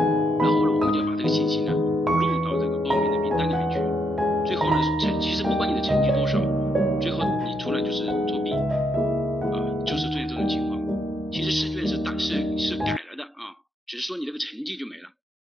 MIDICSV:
0, 0, Header, 1, 2, 480
1, 0, Start_track
1, 0, Tempo, 422535
1, 932, Time_signature, 3, 2, 24, 8
1, 7165, Tempo, 441176
1, 10045, Tempo, 469851
1, 11005, Tempo, 486618
1, 14037, End_track
2, 0, Start_track
2, 0, Title_t, "Grand piano"
2, 0, Program_c, 0, 0
2, 0, Control_c, 0, 64, 127
2, 0, Note_on_c, 0, 44, 54
2, 0, Note_on_c, 0, 51, 46
2, 0, Note_on_c, 0, 56, 44
2, 0, Note_on_c, 0, 59, 51
2, 0, Note_on_c, 0, 78, 77
2, 0, Note_on_c, 0, 80, 86
2, 412, Note_off_c, 0, 56, 0
2, 416, Note_off_c, 0, 51, 0
2, 416, Note_off_c, 0, 59, 0
2, 447, Note_off_c, 0, 80, 0
2, 451, Note_on_c, 0, 83, 81
2, 464, Note_on_c, 0, 51, 45
2, 465, Note_on_c, 0, 56, 45
2, 467, Note_on_c, 0, 59, 48
2, 891, Note_off_c, 0, 51, 0
2, 891, Note_off_c, 0, 56, 0
2, 892, Note_off_c, 0, 59, 0
2, 925, Note_on_c, 0, 87, 85
2, 930, Note_off_c, 0, 83, 0
2, 932, Note_off_c, 0, 44, 0
2, 932, Note_on_c, 0, 44, 53
2, 952, Control_c, 0, 64, 0
2, 954, Note_off_c, 0, 78, 0
2, 1105, Control_c, 0, 64, 127
2, 1397, Note_off_c, 0, 44, 0
2, 1401, Note_on_c, 0, 51, 47
2, 1407, Note_on_c, 0, 56, 45
2, 1411, Note_on_c, 0, 59, 51
2, 1844, Note_off_c, 0, 51, 0
2, 1847, Note_off_c, 0, 56, 0
2, 1849, Note_off_c, 0, 59, 0
2, 1891, Note_off_c, 0, 87, 0
2, 1906, Note_on_c, 0, 51, 46
2, 1908, Note_on_c, 0, 59, 50
2, 1909, Note_on_c, 0, 56, 47
2, 2324, Note_off_c, 0, 51, 0
2, 2326, Note_off_c, 0, 56, 0
2, 2326, Note_off_c, 0, 59, 0
2, 2350, Note_on_c, 0, 85, 90
2, 2369, Note_on_c, 0, 40, 54
2, 2383, Control_c, 0, 64, 0
2, 2537, Control_c, 0, 64, 127
2, 2825, Note_off_c, 0, 40, 0
2, 2846, Note_on_c, 0, 61, 50
2, 2852, Note_on_c, 0, 56, 45
2, 3280, Note_off_c, 0, 61, 0
2, 3283, Note_off_c, 0, 56, 0
2, 3298, Note_on_c, 0, 82, 88
2, 3314, Note_off_c, 0, 85, 0
2, 3323, Note_on_c, 0, 56, 46
2, 3329, Note_on_c, 0, 61, 51
2, 3749, Note_off_c, 0, 56, 0
2, 3752, Note_off_c, 0, 61, 0
2, 3761, Note_on_c, 0, 80, 72
2, 3782, Note_off_c, 0, 82, 0
2, 3782, Note_on_c, 0, 40, 56
2, 3813, Control_c, 0, 64, 0
2, 3957, Control_c, 0, 64, 127
2, 4009, Note_off_c, 0, 80, 0
2, 4011, Note_on_c, 0, 78, 70
2, 4244, Note_off_c, 0, 40, 0
2, 4258, Note_on_c, 0, 61, 49
2, 4260, Note_on_c, 0, 56, 46
2, 4709, Note_off_c, 0, 61, 0
2, 4710, Note_off_c, 0, 56, 0
2, 4746, Note_on_c, 0, 80, 77
2, 4751, Note_off_c, 0, 78, 0
2, 4769, Note_on_c, 0, 56, 41
2, 4777, Note_on_c, 0, 61, 44
2, 5206, Note_off_c, 0, 56, 0
2, 5209, Note_off_c, 0, 61, 0
2, 5237, Note_on_c, 0, 82, 79
2, 5240, Note_off_c, 0, 80, 0
2, 5240, Note_on_c, 0, 39, 54
2, 5266, Control_c, 0, 64, 0
2, 5310, Note_off_c, 0, 82, 0
2, 5312, Note_on_c, 0, 83, 67
2, 5356, Note_on_c, 0, 82, 89
2, 5383, Note_off_c, 0, 83, 0
2, 5414, Control_c, 0, 64, 127
2, 5700, Note_off_c, 0, 39, 0
2, 5705, Note_on_c, 0, 58, 42
2, 5707, Note_on_c, 0, 55, 41
2, 5719, Note_on_c, 0, 63, 47
2, 6153, Note_off_c, 0, 58, 0
2, 6154, Note_off_c, 0, 55, 0
2, 6160, Note_off_c, 0, 63, 0
2, 6185, Note_on_c, 0, 79, 70
2, 6190, Note_off_c, 0, 82, 0
2, 6201, Note_on_c, 0, 58, 43
2, 6205, Note_on_c, 0, 55, 40
2, 6207, Note_on_c, 0, 63, 45
2, 6638, Note_off_c, 0, 58, 0
2, 6640, Note_off_c, 0, 55, 0
2, 6641, Note_off_c, 0, 63, 0
2, 6675, Note_off_c, 0, 79, 0
2, 6686, Note_on_c, 0, 75, 73
2, 6702, Note_on_c, 0, 37, 55
2, 6704, Control_c, 0, 64, 0
2, 6898, Control_c, 0, 64, 127
2, 6914, Note_on_c, 0, 73, 64
2, 6923, Note_off_c, 0, 75, 0
2, 7160, Note_off_c, 0, 37, 0
2, 7191, Note_on_c, 0, 55, 41
2, 7198, Note_on_c, 0, 58, 42
2, 7205, Note_on_c, 0, 63, 41
2, 7617, Note_off_c, 0, 55, 0
2, 7620, Note_off_c, 0, 58, 0
2, 7624, Note_off_c, 0, 63, 0
2, 7630, Note_off_c, 0, 73, 0
2, 7647, Note_on_c, 0, 73, 66
2, 7660, Note_on_c, 0, 55, 37
2, 7665, Note_on_c, 0, 63, 43
2, 7667, Note_on_c, 0, 58, 36
2, 8110, Note_off_c, 0, 55, 0
2, 8112, Note_off_c, 0, 63, 0
2, 8113, Note_off_c, 0, 58, 0
2, 8143, Note_on_c, 0, 80, 69
2, 8147, Note_off_c, 0, 73, 0
2, 8162, Note_on_c, 0, 35, 51
2, 8165, Control_c, 0, 64, 0
2, 8320, Control_c, 0, 64, 127
2, 8616, Note_off_c, 0, 35, 0
2, 8625, Note_on_c, 0, 56, 37
2, 8629, Note_on_c, 0, 63, 40
2, 8635, Note_on_c, 0, 59, 37
2, 9066, Note_off_c, 0, 56, 0
2, 9068, Note_off_c, 0, 63, 0
2, 9071, Note_off_c, 0, 59, 0
2, 9095, Note_on_c, 0, 78, 63
2, 9107, Note_off_c, 0, 80, 0
2, 9116, Note_on_c, 0, 56, 37
2, 9120, Note_on_c, 0, 59, 36
2, 9125, Note_on_c, 0, 63, 37
2, 9537, Note_off_c, 0, 56, 0
2, 9539, Note_off_c, 0, 59, 0
2, 9542, Note_off_c, 0, 63, 0
2, 9565, Note_on_c, 0, 76, 59
2, 9570, Note_off_c, 0, 78, 0
2, 9581, Note_on_c, 0, 37, 43
2, 9597, Control_c, 0, 64, 0
2, 9742, Control_c, 0, 64, 127
2, 9776, Note_on_c, 0, 75, 55
2, 9801, Note_off_c, 0, 76, 0
2, 10030, Note_on_c, 0, 76, 58
2, 10032, Note_off_c, 0, 75, 0
2, 10035, Note_off_c, 0, 37, 0
2, 10044, Note_on_c, 0, 56, 36
2, 10055, Note_on_c, 0, 58, 33
2, 10059, Note_on_c, 0, 64, 35
2, 10479, Note_off_c, 0, 56, 0
2, 10485, Note_off_c, 0, 58, 0
2, 10487, Note_off_c, 0, 64, 0
2, 10513, Note_off_c, 0, 76, 0
2, 10515, Note_on_c, 0, 78, 53
2, 10522, Note_on_c, 0, 56, 33
2, 10534, Note_on_c, 0, 58, 30
2, 10541, Note_on_c, 0, 64, 36
2, 10967, Note_off_c, 0, 56, 0
2, 10972, Note_off_c, 0, 78, 0
2, 10973, Note_off_c, 0, 58, 0
2, 10976, Note_off_c, 0, 64, 0
2, 10988, Note_on_c, 0, 78, 56
2, 11003, Note_on_c, 0, 39, 40
2, 11024, Control_c, 0, 64, 0
2, 11221, Control_c, 0, 64, 127
2, 11467, Note_on_c, 0, 79, 46
2, 11482, Note_off_c, 0, 39, 0
2, 11485, Note_on_c, 0, 55, 31
2, 11488, Note_on_c, 0, 63, 34
2, 11489, Note_off_c, 0, 78, 0
2, 11489, Note_on_c, 0, 58, 31
2, 11946, Note_off_c, 0, 55, 0
2, 11947, Note_off_c, 0, 63, 0
2, 11948, Note_off_c, 0, 58, 0
2, 11972, Note_on_c, 0, 55, 28
2, 11976, Note_on_c, 0, 58, 30
2, 11981, Note_on_c, 0, 63, 34
2, 12416, Note_off_c, 0, 55, 0
2, 12418, Note_off_c, 0, 58, 0
2, 12420, Note_off_c, 0, 63, 0
2, 12447, Note_on_c, 0, 39, 40
2, 12481, Control_c, 0, 64, 0
2, 12645, Control_c, 0, 64, 127
2, 12907, Note_off_c, 0, 39, 0
2, 12913, Note_on_c, 0, 55, 31
2, 12925, Note_on_c, 0, 58, 31
2, 12928, Note_on_c, 0, 63, 33
2, 13365, Note_off_c, 0, 55, 0
2, 13371, Note_off_c, 0, 58, 0
2, 13373, Note_off_c, 0, 63, 0
2, 13401, Note_on_c, 0, 55, 28
2, 13411, Note_on_c, 0, 63, 33
2, 13412, Note_on_c, 0, 58, 29
2, 13638, Note_off_c, 0, 79, 0
2, 13844, Note_off_c, 0, 55, 0
2, 13849, Note_off_c, 0, 63, 0
2, 13850, Note_off_c, 0, 58, 0
2, 13874, Note_on_c, 0, 80, 71
2, 13889, Note_on_c, 0, 44, 55
2, 13892, Note_on_c, 0, 32, 47
2, 13909, Control_c, 0, 64, 0
2, 14037, Note_off_c, 0, 32, 0
2, 14037, Note_off_c, 0, 44, 0
2, 14037, Note_off_c, 0, 80, 0
2, 14037, End_track
0, 0, End_of_file